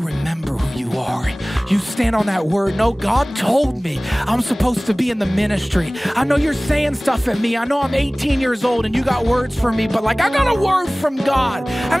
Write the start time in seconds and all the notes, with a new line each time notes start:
0.11 C#2 A3 D#4 F#4 C#5, closed hi-hat
0.27 closed hi-hat
0.43 B1, muted overdriven electric guitar stroke, closed hi-hat
0.59 A3 D#4 F#4 D#5, kick, closed hi-hat
0.75 B2, muted overdriven electric guitar stroke, closed hi-hat
0.91 muted overdriven electric guitar stroke, snare, tambourine
1.08 B2, muted overdriven electric guitar stroke, closed hi-hat
1.23 A3 D#4 F#4 C#5, kick, open hi-hat
1.39 A1 A3 D#4 F#4 C#5, snare, closed hi-hat
1.56 B1, kick, closed hi-hat
1.73 snare, closed hi-hat
1.87 A3 D#4 F#4 C#5, closed hi-hat
2.03 muted fingered electric bass stroke, kick, closed hi-hat
2.18 A3 D#4 F#4 C#5, snare, tambourine
2.36 closed hi-hat
2.50 muted overdriven electric guitar stroke, muted fingered electric bass stroke, closed hi-hat
2.67 C#2 A3 D#4 F#4 D#5, closed hi-hat
2.84 B1, kick, closed hi-hat
3.00 muted overdriven electric guitar stroke, closed hi-hat
3.15 A3 D#4 F#4 D#5, kick, closed hi-hat
3.32 muted overdriven electric guitar stroke, closed hi-hat
3.48 muted overdriven electric guitar stroke, snare, tambourine
3.63 B2, muted overdriven electric guitar stroke, kick, closed hi-hat
3.80 open hi-hat
3.95 B1 A3 D#4 F#4 C#5, snare, closed hi-hat
4.11 C#2, kick, closed hi-hat
4.28 snare, closed hi-hat
4.44 B3 E4 G#4 D#5, closed hi-hat
4.60 muted fingered electric bass stroke, kick, closed hi-hat
4.77 B3 E4 G#4 C#5, snare, tambourine
4.93 closed hi-hat
5.08 muted fingered electric bass stroke, muted overdriven electric guitar stroke, closed hi-hat
5.24 E2 B3 E4 G#4 C#5, closed hi-hat
5.41 C#2, closed hi-hat
5.56 muted overdriven electric guitar stroke, closed hi-hat
5.72 B3 E4 G#4 D#5, kick, closed hi-hat
5.88 muted overdriven electric guitar stroke, closed hi-hat
6.04 muted overdriven electric guitar stroke, snare, tambourine
6.21 C#3, muted overdriven electric guitar stroke, closed hi-hat
6.36 B3 E4 G#4 C#5, kick, open hi-hat
6.53 B1 B3 E4 G#4 C#5, snare, closed hi-hat
6.69 C#2, kick, closed hi-hat
6.86 snare, closed hi-hat
7.01 B3 E4 G#4 C#5, closed hi-hat
7.17 muted fingered electric bass stroke, kick, closed hi-hat
7.33 B3 E4 G#4 C#5, snare, tambourine
7.49 closed hi-hat
7.65 muted overdriven electric guitar stroke, muted fingered electric bass stroke, closed hi-hat
7.81 E2 B3 E4 G#4 D#5, closed hi-hat
7.98 C#2, kick, closed hi-hat
8.14 muted overdriven electric guitar stroke, closed hi-hat
8.29 B3 E4 G#4 D#5, kick, closed hi-hat
8.47 muted overdriven electric guitar stroke, closed hi-hat
8.61 B3 E4 G#4 C#5, snare, tambourine
8.78 E1
8.94 F#1, muted overdriven electric guitar stroke, snare
9.09 E1 B3 E4 G#4 C#5, snare
9.24 F#1 B3 C#4 E4 A4 C#5, kick, closed hi-hat
9.42 snare, closed hi-hat
9.57 A3, muted overdriven electric guitar stroke, kick, closed hi-hat
9.73 A1 C#4 E4 A4 C#5, closed hi-hat
9.89 muted overdriven electric guitar stroke, snare, closed hi-hat
10.05 C#2, muted overdriven electric guitar stroke, closed hi-hat
10.20 C#4 E4 A4 C#5, open hi-hat
10.37 A1, muted overdriven electric guitar stroke, kick, closed hi-hat
10.54 C#2, muted overdriven electric guitar stroke, closed hi-hat
10.70 muted overdriven electric guitar stroke, closed hi-hat
10.85 F#2 C#4 E4 A4 C#5, closed hi-hat
11.02 muted overdriven electric guitar stroke, closed hi-hat
11.17 C#4 E4 A4 C#5, snare, closed hi-hat
11.35 F#2, kick
11.50 B3, muted overdriven electric guitar stroke, closed hi-hat
11.66 B1 C#4 E4 A4 C#5, snare, closed hi-hat
11.81 C#2 A#3 D#4 G4 C5, closed hi-hat
11.94 B3 E4 G#4 C#5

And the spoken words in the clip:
remember who you are. You stand on that word. No, God told me I'm supposed to be in the ministry. I know you're saying stuff at me. I know I'm 18 years old and you got words for me, but like I got a word from God and